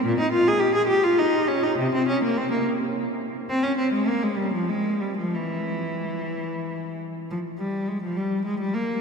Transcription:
0.05 0.19 A#2 medium
0.20 0.33 D#4 medium
0.33 0.47 F4 medium
0.48 0.61 G#4 medium
0.60 0.74 G4 medium
0.75 0.88 G#4 medium
0.88 1.02 G4 medium
1.04 1.18 F4 medium
1.18 1.47 D#4 medium
1.48 1.63 C#4 medium
1.64 1.78 D#4 medium
1.78 1.92 C3 medium
1.95 2.08 C4 medium
2.09 2.22 C#4 medium
2.24 2.36 A#3 medium
2.37 2.50 C4 medium
2.51 2.64 A#3 medium
3.49 3.63 C4 medium
3.63 3.78 C#4 medium
3.78 3.93 C4 medium
3.93 4.08 G#3 medium
4.08 4.23 A#3 medium
4.24 4.39 G#3 medium
4.37 4.54 G3 medium
4.54 4.69 F3 medium
4.69 5.01 G#3 medium
5.01 5.18 G3 medium
5.18 5.34 F3 medium
5.35 6.99 E3 medium
7.31 7.39 F3 medium
7.59 7.88 G3 medium
7.89 8.03 G#3 medium
8.03 8.17 F3 medium
8.17 8.47 G3 medium
8.46 8.60 G#3 medium
8.60 8.75 G3 medium
8.74 9.00 A#3 medium

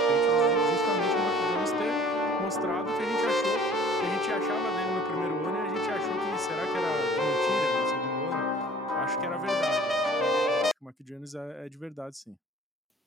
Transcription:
0.00 0.60 A#2 medium
0.00 0.25 F3 medium
0.00 0.43 A#4 medium
0.26 0.60 F3 medium
0.26 0.41 A#3 medium
0.26 0.41 D4 medium
0.41 0.49 A4 medium
0.47 0.57 A#4 medium
0.56 1.18 D3 medium
0.56 1.01 A4 loud
0.84 0.91 A3 medium
0.84 0.92 D4 medium
0.99 1.54 F#3 medium
0.99 1.14 A3 medium
0.99 1.14 D4 medium
0.99 1.16 G4 medium
1.13 1.75 A2 medium
1.13 1.58 F#4 medium
1.42 1.49 A3 medium
1.42 1.49 D4 medium
1.55 1.75 F#3 medium
1.55 1.70 A3 medium
1.55 1.71 D4 medium
1.55 1.70 D#4 medium
1.70 2.33 D3 medium
1.70 1.81 D#4 medium
1.81 2.56 D4 medium
1.99 2.06 A3 medium
1.99 2.07 D4 medium
2.12 2.54 F#3 medium
2.12 2.28 A3 medium
2.12 2.28 D4 medium
2.27 2.91 A2 medium
2.55 2.91 F#3 medium
2.55 2.70 A3 medium
2.55 2.71 D4 medium
2.85 3.48 D3 medium
2.85 3.01 A4 medium
2.99 3.29 A#4 medium
3.13 3.70 F#3 medium
3.13 3.29 A3 medium
3.13 3.29 D4 medium
3.27 3.42 C5 loud
3.43 4.06 A2 medium
3.43 3.58 C5 medium
3.56 3.74 G4 medium
3.71 4.06 F#3 medium
3.71 3.86 A3 medium
3.71 3.86 D4 medium
3.71 4.02 A4 medium
4.00 4.63 D3 medium
4.00 4.37 G4 medium
4.28 4.86 F#3 medium
4.28 4.44 A3 medium
4.28 4.44 D4 medium
4.37 4.46 G4 soft
4.44 5.31 F#4 medium
4.58 5.21 A2 medium
4.87 5.21 F#3 medium
4.87 5.02 A3 medium
4.87 5.02 D4 medium
5.15 5.79 D3 medium
5.44 6.02 F#3 medium
5.44 5.59 A3 medium
5.44 5.59 D4 medium
5.74 6.36 A2 medium
5.74 5.92 A4 medium
5.90 6.06 G4 medium
6.03 6.36 F#3 medium
6.03 6.17 A3 medium
6.03 6.17 D4 medium
6.03 6.19 F#4 medium
6.18 6.34 G4 medium
6.31 6.94 D3 medium
6.31 6.76 A4 medium
6.61 7.17 F#3 medium
6.61 6.75 A3 medium
6.61 6.75 D4 medium
6.75 7.20 A#4 medium
6.89 7.51 A2 medium
7.18 7.51 F#3 medium
7.18 7.32 A3 medium
7.18 7.32 D4 medium
7.18 8.04 C5 medium
7.46 8.02 C3 medium
7.74 8.30 G3 medium
7.74 7.89 C4 medium
7.74 7.89 D#4 medium
8.03 8.60 C3 medium
8.31 8.87 G3 medium
8.31 8.46 C4 medium
8.31 8.47 D#4 loud
8.61 9.16 C3 medium
8.88 9.46 G3 medium
8.88 9.03 C4 medium
8.88 9.04 D#4 loud
9.18 9.81 C3 medium
9.47 9.74 G3 medium
9.47 9.61 C4 medium
9.47 9.62 D#4 medium
9.47 9.64 D5 medium
9.62 9.70 D5 medium
9.62 9.66 D#5 medium
9.69 9.77 D#5 loud
9.75 10.03 G3 medium
9.75 9.91 D5 medium
9.90 10.06 D#5 loud
10.04 10.38 G3 medium
10.04 10.19 A#3 medium
10.04 10.19 D4 medium
10.04 10.23 D5 medium
10.21 10.50 C5 loud
10.32 10.71 D3 medium
10.48 10.62 D5 medium
10.61 10.71 G3 medium
10.61 10.71 A#3 medium
10.61 10.71 D4 medium
10.61 10.71 D#5 loud

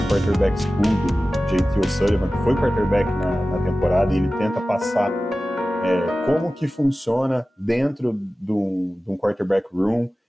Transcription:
0.00 0.31 F#3 medium
0.00 0.33 G#3 medium
0.00 0.34 A#3 medium
0.00 0.35 C#4 soft
0.00 0.35 F4 medium
0.00 0.36 F4 medium
0.00 0.33 F#4 medium
0.00 0.34 A#4 medium
0.00 0.36 A#4 medium
0.09 0.30 F1 medium
0.09 mid tom medium
0.09 open hi-hat medium
0.09 tambourine soft
0.24 floor tom medium
0.32 0.55 F#1 medium
0.32 0.81 G#3 medium
0.32 0.68 A#3 soft
0.32 0.69 F#4 medium
0.32 0.85 G#4 medium
0.32 kick loud
0.32 closed hi-hat medium
0.59 0.80 F#1 medium
0.59 snare soft
0.59 closed hi-hat medium
0.83 1.05 F#1 medium
0.83 1.31 A#3 medium
0.83 1.35 A#4 medium
0.83 snare loud
0.83 closed hi-hat medium
1.09 1.29 F#1 medium
1.09 kick medium
1.09 closed hi-hat medium
1.33 1.54 F#1 loud
1.33 1.81 C#4 medium
1.33 1.84 C#5 medium
1.33 closed hi-hat medium
1.59 1.79 F#1 medium
1.59 kick medium
1.59 closed hi-hat medium
1.82 2.04 F#1 medium
1.82 2.30 B3 soft
1.82 2.34 B4 medium
1.82 snare medium
1.82 closed hi-hat medium
2.08 2.29 F1 medium
2.08 kick medium
2.08 closed hi-hat medium
2.32 2.54 F#1 medium
2.32 3.31 G#3 soft
2.32 2.57 A#3 medium
2.32 3.05 F#4 medium
2.32 2.55 A#4 medium
2.57 2.78 F#1 medium
2.57 3.05 A#3 medium
2.57 3.09 A#4 medium
2.84 3.04 F#1 medium
3.06 3.29 F#1 medium
3.06 3.14 F#3 medium
3.06 3.12 F#4 medium
3.32 3.53 F#1 medium
3.32 3.79 F#3 medium
3.32 3.55 G#3 soft
3.32 3.55 A#3 soft
3.32 3.55 F#4 medium
3.58 3.78 F#1 medium
3.82 4.03 F#1 medium
3.82 4.29 F#3 medium
3.82 4.33 F#4 medium
4.08 4.28 C#2 medium
4.31 4.79 A#3 medium
4.31 4.78 A#4 medium
4.81 5.29 B3 medium
4.81 5.33 B4 medium
5.06 5.41 F#3 soft
5.06 5.32 C#4 soft
5.06 5.42 F4 medium
5.32 5.56 C#4 medium
5.32 5.58 C#5 medium
5.57 6.06 A#3 medium
5.57 6.10 A#4 medium
6.08 6.33 D#4 medium
6.08 6.33 D#5 medium

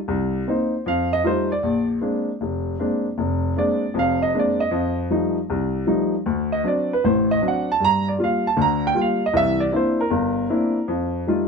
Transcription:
0.08 0.41 C2 medium
0.47 0.73 A#3 medium
0.47 0.74 C4 medium
0.47 0.74 D#4 medium
0.47 0.84 C5 medium
0.86 1.19 F2 medium
0.86 1.11 F5 medium
1.13 1.25 D#5 medium
1.24 1.50 G3 medium
1.24 1.51 A3 medium
1.24 1.51 D#4 medium
1.24 1.51 F4 medium
1.24 1.50 C5 medium
1.52 1.87 D5 medium
1.63 1.96 A#1 medium
2.01 2.28 G#3 medium
2.01 2.28 A#3 medium
2.01 2.28 C4 soft
2.01 2.28 D4 medium
2.41 2.74 F1 medium
2.79 3.05 G#3 medium
2.79 3.05 A#3 medium
2.79 3.06 C4 medium
2.79 3.06 D4 medium
3.18 3.51 F1 medium
3.57 3.83 G#3 medium
3.57 3.83 A#3 medium
3.57 3.83 C4 medium
3.57 3.83 D4 medium
3.57 3.93 D5 medium
3.94 4.28 F1 medium
3.94 4.28 F2 medium
3.99 4.21 F5 medium
4.22 4.34 D#5 medium
4.34 4.60 G#3 medium
4.34 4.60 A#3 medium
4.34 4.60 C4 medium
4.34 4.60 D4 medium
4.39 4.61 D5 medium
4.60 4.95 D#5 medium
4.71 5.05 F2 medium
5.10 5.37 F3 medium
5.10 5.37 G3 medium
5.10 5.37 A3 medium
5.10 5.37 D#4 medium
5.50 5.83 C2 medium
5.87 6.14 F3 medium
5.87 6.14 G3 soft
5.87 6.14 A3 medium
5.87 6.14 D#4 medium
6.26 6.59 D2 medium
6.52 6.65 D#5 medium
6.64 6.91 F#3 medium
6.64 6.91 C4 medium
6.64 6.91 D4 medium
6.64 6.91 D5 medium
6.93 7.05 B4 medium
7.04 7.37 A1 medium
7.04 7.37 A2 medium
7.04 7.28 C5 medium
7.31 7.43 D#5 medium
7.42 7.68 F#3 medium
7.42 7.68 C4 soft
7.42 7.69 D4 medium
7.48 7.69 F#5 medium
7.72 7.83 A5 medium
7.80 8.14 G2 medium
7.84 8.07 A#5 loud
8.08 8.20 D5 medium
8.19 8.45 G3 medium
8.19 8.46 A#3 soft
8.19 8.46 F4 medium
8.24 8.46 F5 medium
8.47 8.59 A5 medium
8.57 8.91 D2 medium
8.57 8.90 D3 medium
8.62 8.84 A#5 medium
8.87 8.98 G5 loud
8.95 9.22 G3 medium
8.95 9.22 A#3 medium
8.95 9.22 F4 medium
9.01 9.23 F5 medium
9.26 9.37 D#5 medium
9.33 9.67 C2 medium
9.33 9.67 E3 medium
9.33 9.60 E5 loud
9.60 9.73 D5 medium
9.72 9.99 A#3 medium
9.72 9.99 C4 medium
9.72 9.99 D4 medium
9.72 9.99 E4 medium
9.76 9.99 C5 medium
10.01 10.86 A#4 medium
10.10 10.44 G1 medium
10.50 10.76 A#3 medium
10.50 10.76 C4 medium
10.50 10.76 D4 medium
10.50 10.77 E4 medium
10.88 11.22 F2 medium
11.27 11.47 G3 medium
11.27 11.47 A3 medium
11.27 11.47 D#4 medium
11.27 11.47 F4 medium

